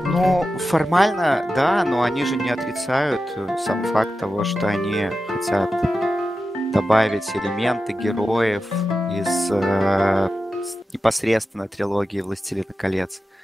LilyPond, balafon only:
\new Staff \with { instrumentName = "Balafon" } { \time 12/8 \key f \major \tempo 4. = 111 << { c''8 d''8 g'4 d''4 f'4. f'4 g'8~ | g'8 a''8 d''4 a''4 bes'4. bes'4 c''8~ | c''8 d''8 g'4 d''4 f'4. f'4 g'8~ | g'8 a''8 d''4 a''4 bes'4. bes'4 c''8 |
c''8 f4 c''4. r8 bes'4. r4 | } \\ { f4 r8 a'4 f'4 r8 f'4 f'4 | c'4 r8 e''4 c''8 r4 bes4 bes'4 | f4 r8 a'4 f'4 r8 f'4 f'4 | c'4 r8 e''4 c''8 r4 bes4 bes'4 |
f4 r8 c'4 f'4 r8 a'4 f'4 | } >> }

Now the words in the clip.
Ну, формально, да, но они же не отрицают сам факт того, что они хотят добавить элементы героев из э, непосредственно трилогии «Властелина колец».